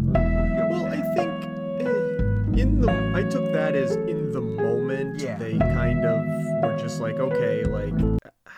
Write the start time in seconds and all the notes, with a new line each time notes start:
Already playing: C3 F3 G3 A3 E4
0.08 E3 F#3
0.13 E1 G#3 B3 E5
0.19 E4
1.18 C#5
1.86 B4
2.19 G#1
2.48 F#3 G#3 D#4
2.52 G#1 B3 E4
2.80 E3 F#3
2.86 A1 A3 C#4 C#5
2.92 F#4
3.90 A4
4.58 G#4
5.53 E3 G#3
5.58 E1 D#3 B3 E5
5.64 F#4
6.63 C#5
7.31 B4
7.65 G#1
7.91 E3 A3
7.97 A1 C4 E4
8.03 A4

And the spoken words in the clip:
we'll, we're good. Well, I think eh, in the I took that as in the moment Yeah. they kind of were just like okay, like